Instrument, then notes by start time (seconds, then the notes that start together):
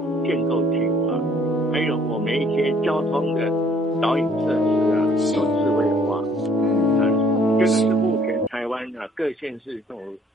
french horn
0.02 E3 C#4 E4 G#4
0.41 G#4
0.76 A4
1.11 D#3 B3 F#4 B4
2.16 E3 G#3 G#4 B4
3.23 E3
3.94 E4
4.29 A2 D#4 F#4 C#5
4.64 G#4
4.99 A4
5.32 G#2 D4 E4 B4
5.66 G#4
6.02 F#4
6.34 A2 C#4 E4
6.70 D#4
7.05 E4
7.38 A3 E4 C#5
7.73 C#4
8.07 D#4
8.41 G2 B3 E4 B4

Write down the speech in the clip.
建构计划，还有我们一些交通的。导引设施啊，都智慧化。嗯啊，这个是目前台湾啊各县市这种